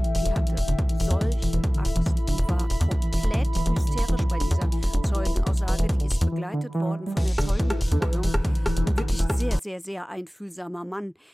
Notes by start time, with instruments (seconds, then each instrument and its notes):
Already playing: ambient pad E4 A4 E5 G5
0.04 analog synth lead E3, closed hi-hat
0.15 analog synth bass E1, analog synth lead E3, open hi-hat
0.25 analog synth bass E1, closed hi-hat
0.36 analog synth lead E3, kick, closed hi-hat
0.47 analog synth lead E3, closed hi-hat
0.57 analog synth bass E1, open hi-hat
0.68 analog synth bass E1, analog synth lead D3, closed hi-hat
0.79 kick, closed hi-hat
0.89 analog synth lead E3, closed hi-hat
1.00 analog synth bass E1, analog synth lead E3, open hi-hat
1.11 analog synth bass E2, ambient pad B5, closed hi-hat
1.21 analog synth lead D3, kick, closed hi-hat
1.32 closed hi-hat
1.42 analog synth bass E1, analog synth lead E3, open hi-hat
1.53 analog synth bass E1, analog synth lead E3, closed hi-hat
1.64 kick, closed hi-hat
1.74 analog synth lead D3, closed hi-hat
1.85 analog synth bass D1, open hi-hat
1.96 analog synth bass E1, analog synth lead E3, closed hi-hat
2.06 analog synth lead E3, kick, closed hi-hat
2.17 closed hi-hat
2.27 analog synth bass E1, analog synth lead D3, open hi-hat
2.38 analog synth bass E1, closed hi-hat
2.49 analog synth lead E3, kick, closed hi-hat
2.59 analog synth lead E3, closed hi-hat
2.70 analog synth bass E1, open hi-hat
2.81 analog synth bass E2, analog synth lead D3, closed hi-hat
2.91 kick, closed hi-hat
3.02 analog synth lead E3, closed hi-hat
3.13 analog synth bass E1, analog synth lead E3, open hi-hat
3.23 analog synth bass E1, closed hi-hat
3.34 analog synth lead D3, kick, closed hi-hat
3.45 closed hi-hat
3.55 analog synth bass D1, analog synth lead E3, open hi-hat
3.66 analog synth bass E1, analog synth lead E3, closed hi-hat
3.76 kick, closed hi-hat
3.87 analog synth lead D3, closed hi-hat
3.98 analog synth bass E1, open hi-hat
4.08 analog synth bass E1, analog synth lead E3, closed hi-hat
4.19 analog synth lead E3, kick, closed hi-hat
4.30 closed hi-hat
4.40 analog synth bass E1, analog synth lead D3, open hi-hat
4.51 analog synth bass E2, closed hi-hat
4.61 analog synth lead E3, kick, closed hi-hat
4.72 analog synth lead E3, closed hi-hat
4.83 analog synth bass E1, open hi-hat
4.93 analog synth bass E1, analog synth lead D3, closed hi-hat
5.04 kick, closed hi-hat
5.15 analog synth lead E3, closed hi-hat
5.25 analog synth bass D1, analog synth lead E3, open hi-hat
5.36 analog synth bass E1, closed hi-hat
5.47 analog synth lead D3, kick, closed hi-hat
5.57 closed hi-hat
5.68 analog synth bass E1, analog synth lead E3, open hi-hat
5.79 analog synth bass E1, analog synth lead E3, closed hi-hat
5.89 kick, closed hi-hat
6.00 analog synth lead D3, closed hi-hat
6.11 analog synth bass E1, open hi-hat
6.21 analog synth bass E2, analog synth lead E3, closed hi-hat
6.32 analog synth lead E3
6.53 analog synth lead D3
6.74 analog synth lead E3
6.85 analog synth lead E3
7.06 analog synth lead G3
7.17 analog synth lead E3, synth drone E3, kick, closed hi-hat, crash
7.28 closed hi-hat
7.38 analog synth bass E1, analog synth lead D3, cross-stick, open hi-hat
7.49 analog synth bass E1, closed hi-hat
7.59 analog synth lead E3, kick, closed hi-hat
7.70 analog synth lead E3, cross-stick, closed hi-hat
7.81 analog synth bass E1, open hi-hat
7.91 analog synth bass E2, analog synth lead D3, closed hi-hat
8.02 kick, cross-stick, closed hi-hat
8.13 analog synth lead E3, closed hi-hat
8.23 analog synth bass E1, analog synth lead E3, open hi-hat
8.34 analog synth bass E1, cross-stick, closed hi-hat
8.45 analog synth lead D3, kick, closed hi-hat
8.55 closed hi-hat
8.66 analog synth bass D1, analog synth lead E3, cross-stick, open hi-hat
8.77 analog synth bass E1, analog synth lead E3, closed hi-hat
8.87 kick, closed hi-hat
8.98 analog synth lead D3, cross-stick, closed hi-hat
9.08 analog synth bass E1, open hi-hat
9.19 analog synth bass E1, analog synth lead E3, closed hi-hat
9.30 analog synth lead E3, kick, cross-stick, closed hi-hat
9.40 closed hi-hat
9.51 analog synth bass E1, analog synth lead D3, open hi-hat